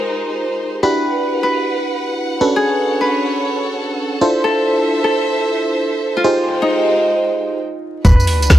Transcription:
Already playing: violin section G#3 D#4 C5, fm electric piano D#4 F4 G4 G#4 C5, harp G#4 A#4
0.83 fm electric piano D4 E4 F#4 G4 B4, harp B4, violin section B4 F#5
1.43 harp B4
2.41 fm electric piano C#4 D4 F#4 A4 B4, violin section A4 C#5
2.56 harp G#4
3.01 harp B4
4.21 fm electric piano D4 E4 F4 A4 C5, violin section C5 E5
4.44 harp A4
5.04 harp A4
6.17 harp F4
6.24 violin section G#3 D#4 C5 G5, fm electric piano D#4 F4 G4 G#4 C5
6.62 harp D#4
8.04 fm bass E1, violin section G3 D4 F#4 B4, harp B4, kick, tambourine, sub drop
8.20 tambourine
8.27 open hi-hat
8.42 closed hi-hat, tambourine
8.50 kick, snare

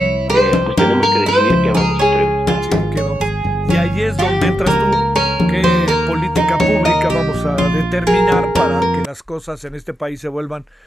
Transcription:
Already playing: fretless electric bass C2, cuban tres E4, nylon-string guitar C#5
0.06 high conga
0.30 cuban tres G4, nylon-string guitar C5, high conga
0.53 high conga
0.77 fretless electric bass G2, cuban tres A#3, nylon-string guitar G4, high conga
1.02 nylon-string guitar A#4, high conga
1.26 cuban tres E4, nylon-string guitar C5, high conga
1.50 fretless electric bass C#2, high conga
1.74 cuban tres G#4, nylon-string guitar A#4, high conga
1.99 cuban tres C#4, nylon-string guitar G#4, high conga
2.23 high conga
2.47 cuban tres F4, high conga
2.72 fretless electric bass G#1, high conga
2.96 cuban tres C#5, high conga
3.20 fretless electric bass G#1, cuban tres G#4, high conga
3.44 fretless electric bass G1, high conga
3.69 cuban tres C#4, high conga
3.93 high conga
4.17 nylon-string guitar G4, cuban tres G4, high conga
4.42 high conga
4.66 fretless electric bass C#2, cuban tres A#3, high conga
4.91 nylon-string guitar A#4, high conga
5.15 cuban tres C#4, nylon-string guitar A#4, high conga
5.40 fretless electric bass D#2, high conga
5.64 cuban tres G4, nylon-string guitar C5, high conga
5.88 cuban tres A#3, nylon-string guitar A#4, high conga
6.12 high conga
6.36 cuban tres D#4, high conga
6.60 fretless electric bass D#2, nylon-string guitar C#5, high conga
6.85 cuban tres A#4, nylon-string guitar D#5, high conga
7.09 fretless electric bass C2, cuban tres G4, high conga
7.34 fretless electric bass A#1, high conga
7.58 cuban tres F4, high conga
7.83 high conga
8.07 nylon-string guitar G#4, cuban tres A#4, high conga
8.32 high conga
8.55 fretless electric bass F2, cuban tres A#3, high conga
8.80 nylon-string guitar A#4, high conga

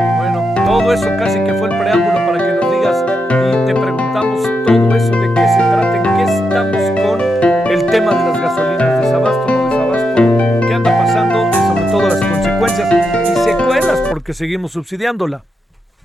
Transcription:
Already playing: kora A#2 F3 C4 G4 C5 G5, ocarina G5
0.34 ocarina F5
0.56 kora G2, ocarina G5
0.80 kora E5, ocarina E5
1.02 kora G4, ocarina D5
1.18 ocarina E5
1.25 kora G3, ocarina D5
1.48 kora G5
1.71 kora D5, ocarina F5
1.93 kora F3
2.16 kora D5
2.39 kora G4, ocarina D5
2.62 kora C4, ocarina C5
2.85 kora F4
3.07 kora G4, ocarina D5
3.30 kora C3, ocarina C5
3.52 kora A4
3.76 kora C4
3.99 kora C4
4.22 kora A4
4.44 kora G4
4.67 kora A#2
4.90 kora G5
5.13 kora C5
5.36 kora F3, ocarina G5
5.59 kora A#4
5.82 kora C5, ocarina F5
6.04 kora G2, ocarina G5
6.28 ocarina E5, kora E5
6.50 kora G4, ocarina D5
6.73 kora G3, ocarina E5
6.79 ocarina D5
6.96 ocarina D5, kora E5
7.19 ocarina C5, kora D5
7.42 kora F3
7.65 ocarina D5, kora D5
7.88 kora G4, ocarina E5
8.11 kora C4, ocarina F5
8.34 kora F4
8.45 ocarina F5
8.56 kora G4, ocarina D5
8.78 kora C3, ocarina E5
9.01 kora A4, ocarina D5
9.25 kora C4, ocarina C5
9.47 kora C4, ocarina C5
9.71 kora A4, ocarina D5
9.93 kora G4, ocarina E5
10.16 kora A#2, ocarina D5
10.39 kora G5
10.62 kora C5
10.85 kora F3, ocarina G5
11.08 kora A#4
11.30 kora C5, ocarina F5
11.52 kora G2, ocarina G5, shaker
11.75 kora E5, ocarina E5 F5
11.88 shaker
11.98 kora G4, ocarina D5
12.10 shaker
12.21 kora G3 D5, ocarina D5, shaker
12.34 shaker
12.44 kora F5
12.61 ocarina G5
12.67 kora D5, ocarina F5, shaker
12.91 kora F3
13.02 shaker
13.14 kora A#4
13.25 shaker
13.35 kora F4, ocarina D5, shaker
13.47 shaker
13.58 kora C4, ocarina C5
13.70 shaker
13.81 kora G4, shaker
14.04 ocarina D5, kora D5, shaker

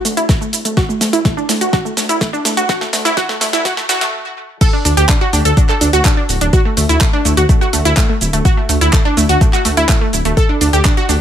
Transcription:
0.05 detuned saw bass D2, synth pluck A3, open hi-hat, shaker
0.17 detuned saw bass D2, synth pluck E4, closed hi-hat, shaker
0.29 synth pluck A3, kick, snare, closed hi-hat, shaker
0.41 synth pluck A3, shaker
0.53 detuned saw bass D1, open hi-hat, shaker
0.65 detuned saw bass D1, synth pluck A3, closed hi-hat, shaker
0.77 synth pluck F#4, kick, snare, closed hi-hat, shaker
0.89 synth pluck A3, shaker
1.01 detuned saw bass D2, synth pluck A3, snare, open hi-hat, shaker
1.13 detuned saw bass D2, synth pluck E4, closed hi-hat, shaker
1.25 synth pluck A3, kick, snare, closed hi-hat, shaker
1.37 synth pluck D4, shaker
1.49 detuned saw bass D2, synth pluck A3, snare, open hi-hat, shaker
1.61 detuned saw bass D2, synth pluck F#4, closed hi-hat, shaker
1.73 synth pluck F#4, kick, snare, closed hi-hat, shaker
1.85 synth pluck A3, shaker
1.97 detuned saw bass D2, synth pluck A3, snare, open hi-hat, shaker
2.09 detuned saw bass D2, synth pluck E4, closed hi-hat, shaker
2.21 synth pluck A3, kick, snare, closed hi-hat, shaker
2.33 synth pluck D4, shaker
2.45 detuned saw bass D1, synth pluck A3, snare, open hi-hat, shaker
2.57 detuned saw bass D1, synth pluck F#4, closed hi-hat, shaker
2.69 synth pluck F#4, kick, snare, closed hi-hat, shaker
2.81 synth pluck A3, snare, shaker
2.93 detuned saw bass D2, synth pluck A3, snare, open hi-hat, shaker
3.05 detuned saw bass D2, synth pluck E4, snare, closed hi-hat, shaker
3.17 synth pluck F#4, kick, snare, closed hi-hat, shaker
3.29 synth pluck A3, snare, shaker
3.41 detuned saw bass D2, synth pluck A3, snare, open hi-hat, shaker
3.53 detuned saw bass D2, synth pluck E4, snare, closed hi-hat, shaker
3.65 synth pluck F#4, kick, snare, closed hi-hat, shaker
3.77 synth pluck A3, snare, shaker
3.89 detuned saw bass D2, synth pluck F#4, snare, open hi-hat, shaker
4.01 detuned saw bass A1, synth pluck A3, snare, closed hi-hat, shaker
4.61 synth pluck A4, kick, closed hi-hat, crash, shaker
4.73 synth pluck D4
4.85 detuned saw bass D2, synth pluck D4, open hi-hat, shaker
4.97 detuned saw bass D2, synth pluck G4, closed hi-hat, shaker
5.09 synth pluck D4, kick, clap, closed hi-hat, shaker
5.21 synth pluck F#4
5.33 detuned saw bass D2, synth pluck D4, open hi-hat, shaker
5.45 detuned saw bass D2, synth pluck A4, closed hi-hat, shaker
5.57 synth pluck D4, kick, closed hi-hat, shaker
5.69 synth pluck A4, clap, shaker
5.81 detuned saw bass D2, synth pluck D4, open hi-hat, shaker
5.93 detuned saw bass D2, synth pluck F#4, closed hi-hat, shaker
6.05 synth pluck D4, kick, clap, closed hi-hat, shaker
6.17 synth pluck D4
6.29 detuned saw bass D1, open hi-hat, shaker
6.41 detuned saw bass D1, synth pluck D4, closed hi-hat, shaker
6.53 synth pluck F#4, kick, closed hi-hat, shaker
6.65 synth pluck A3
6.77 detuned saw bass D2, synth pluck A3, open hi-hat, shaker
6.89 detuned saw bass D2, synth pluck E4, closed hi-hat, shaker
7.01 synth pluck A3, kick, clap, closed hi-hat, shaker
7.13 synth pluck D4
7.25 detuned saw bass D2, synth pluck A3, open hi-hat, shaker
7.37 detuned saw bass D2, synth pluck F#4, closed hi-hat, shaker
7.49 synth pluck A3, kick, closed hi-hat, shaker
7.61 synth pluck F#4, shaker
7.73 detuned saw bass D2, synth pluck A3, open hi-hat, shaker
7.85 detuned saw bass D2, synth pluck E4, closed hi-hat, shaker
7.97 synth pluck A3, kick, clap, closed hi-hat, shaker
8.09 synth pluck A3
8.21 detuned saw bass D1, open hi-hat, shaker
8.33 detuned saw bass D1, synth pluck A3, closed hi-hat, shaker
8.45 synth pluck F#4, kick, closed hi-hat, shaker
8.57 synth pluck A3
8.69 detuned saw bass D2, synth pluck A3, open hi-hat, shaker
8.81 detuned saw bass D2, synth pluck E4, closed hi-hat, shaker
8.93 synth pluck A3, kick, clap, closed hi-hat, shaker
9.05 synth pluck D4
9.17 detuned saw bass D2, synth pluck A3, open hi-hat, shaker
9.29 detuned saw bass D2, synth pluck F#4, closed hi-hat, shaker
9.41 synth pluck A3, kick, closed hi-hat, shaker
9.53 synth pluck F#4, clap, shaker
9.65 detuned saw bass D2, synth pluck A3, open hi-hat, shaker
9.77 detuned saw bass D2, synth pluck E4, closed hi-hat, shaker
9.89 synth pluck A3, kick, clap, closed hi-hat, shaker
10.01 synth pluck A3
10.13 detuned saw bass D1, open hi-hat, shaker
10.25 detuned saw bass D1, synth pluck A3, closed hi-hat, shaker
10.37 synth pluck A4, kick, closed hi-hat, shaker
10.49 synth pluck D4
10.61 detuned saw bass D2, synth pluck D4, open hi-hat, shaker
10.73 detuned saw bass D2, synth pluck G4, closed hi-hat, shaker
10.85 synth pluck D4, kick, clap, closed hi-hat, shaker
10.97 synth pluck F#4
11.09 detuned saw bass D2, synth pluck D4, open hi-hat, shaker

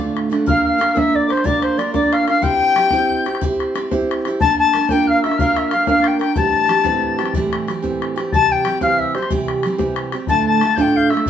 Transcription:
Already playing: steel-string acoustic guitar A2 D3 A3 D4 F4, flute D5, tin whistle D6
0.00 steel-string acoustic guitar D2
0.06 bodhran
0.17 bodhran
0.30 steel-string acoustic guitar D3 A3 D4 F4, bodhran
0.46 steel-string acoustic guitar A#3 D4 F4 A#4, flute F5, tin whistle F6, bodhran
0.64 tin whistle F6, bodhran
0.68 flute F5
0.78 steel-string acoustic guitar A#3 D4 F4 A#4, bodhran
0.95 steel-string acoustic guitar A#3 D4 F4 A#4, flute E5, tin whistle E6, bodhran
1.15 flute D5, tin whistle D6, bodhran
1.25 steel-string acoustic guitar A#4, tin whistle D6
1.30 steel-string acoustic guitar D4 F4, flute C5, tin whistle C6, bodhran
1.37 bodhran
1.44 steel-string acoustic guitar A#3 D4 F4 A#4, flute D5, tin whistle D6, bodhran
1.62 flute C5, tin whistle C6, bodhran
1.78 steel-string acoustic guitar A#3 D4 F4 A#4, flute D5, bodhran
1.94 steel-string acoustic guitar A#3 D4 F4 A#4, flute D5, tin whistle D6, bodhran
2.04 bodhran
2.13 flute F5, tin whistle F6, bodhran
2.27 steel-string acoustic guitar D4 F4 A#4, flute F5, tin whistle F6, bodhran
2.42 steel-string acoustic guitar C4 E4 G4 C5, flute G5, tin whistle G6, bodhran
2.61 bodhran
2.76 steel-string acoustic guitar C4 E4 G4 C5, bodhran
2.91 steel-string acoustic guitar C4 E4 G4 C5, bodhran
3.10 bodhran
3.26 steel-string acoustic guitar E4 G4 C5, bodhran
3.35 bodhran
3.41 steel-string acoustic guitar C4 E4 G4 C5, bodhran
3.60 bodhran
3.75 steel-string acoustic guitar C4 E4 G4 C5, bodhran
3.91 steel-string acoustic guitar C4 E4 G4 C5, bodhran
4.01 bodhran
4.11 bodhran
4.25 steel-string acoustic guitar E4 G4 C5, bodhran
4.41 steel-string acoustic guitar A#3 D4 F4 A#4, flute A5, tin whistle A6, bodhran
4.59 flute A5, tin whistle A6, bodhran
4.74 steel-string acoustic guitar A#3 D4 F4 A#4, bodhran
4.88 steel-string acoustic guitar F4 A#4, flute A5, tin whistle G6, bodhran
4.92 steel-string acoustic guitar A#3 D4, flute G5
5.07 flute F5, tin whistle F6, bodhran
5.22 steel-string acoustic guitar A#4, flute E5, tin whistle E6, bodhran
5.26 steel-string acoustic guitar D4 F4
5.31 bodhran
5.37 steel-string acoustic guitar A#3 D4, flute F5, tin whistle F6, bodhran
5.42 steel-string acoustic guitar F4 A#4
5.55 flute E5, tin whistle E6, bodhran
5.68 steel-string acoustic guitar A#3, tin whistle F6, bodhran
5.72 steel-string acoustic guitar D4 F4 A#4, flute F5
5.86 steel-string acoustic guitar A#3 D4 F4 A#4, flute F5, tin whistle F6, bodhran
5.96 bodhran
6.02 tin whistle G6 A6, bodhran
6.08 flute G5
6.19 steel-string acoustic guitar F4 A#4, flute G5, tin whistle G6, bodhran
6.23 steel-string acoustic guitar D4
6.36 steel-string acoustic guitar A2 E3 G3 C4 G4, flute A5, tin whistle A6, bodhran
6.55 bodhran
6.67 steel-string acoustic guitar E3 G3 C4 G4, bodhran
6.84 steel-string acoustic guitar A2 E3 G3 C4 G4, bodhran
7.03 bodhran
7.19 steel-string acoustic guitar G3 C4 G4, bodhran
7.25 bodhran
7.34 steel-string acoustic guitar A2 E3 G3 C4 G4, bodhran
7.53 bodhran
7.68 steel-string acoustic guitar E3 G3 C4 G4, bodhran
7.82 steel-string acoustic guitar A2 E3 G3 C4 G4, bodhran
7.92 bodhran
8.02 bodhran
8.16 steel-string acoustic guitar G3 C4 G4, bodhran
8.32 steel-string acoustic guitar C3 E3 G3 C4 G4, flute A5, tin whistle A6, bodhran
8.50 flute G5, tin whistle G6, bodhran
8.65 steel-string acoustic guitar E3 G3 C4 G4, bodhran
8.81 steel-string acoustic guitar C3 E3 G3 C4 G4, flute F5, tin whistle F6, bodhran
8.99 flute E5, tin whistle E6, bodhran
9.15 steel-string acoustic guitar G3 C4 G4, flute C5, tin whistle C6, bodhran
9.22 bodhran
9.30 steel-string acoustic guitar C3 E3 G3 C4 G4, bodhran
9.48 bodhran
9.63 steel-string acoustic guitar E3 G3 C4, bodhran
9.68 steel-string acoustic guitar G4
9.78 steel-string acoustic guitar C3 E3 G3 C4 G4, bodhran
9.88 bodhran
9.96 bodhran
10.12 steel-string acoustic guitar G3 C4 G4, bodhran
10.27 steel-string acoustic guitar D2 A2 D3 A3 D4 F4, flute A5, tin whistle A6, bodhran
10.46 flute A5, tin whistle A6, bodhran
10.61 steel-string acoustic guitar D3 A3 D4 F4, bodhran
10.76 steel-string acoustic guitar D3 A3 D4 F4, flute A5, tin whistle G6, bodhran
10.80 steel-string acoustic guitar D2 A2, flute G5
10.96 flute F5, bodhran
11.09 steel-string acoustic guitar A3 D4 F4, flute E5, tin whistle E6, bodhran
11.14 steel-string acoustic guitar D3, bodhran
11.26 bodhran

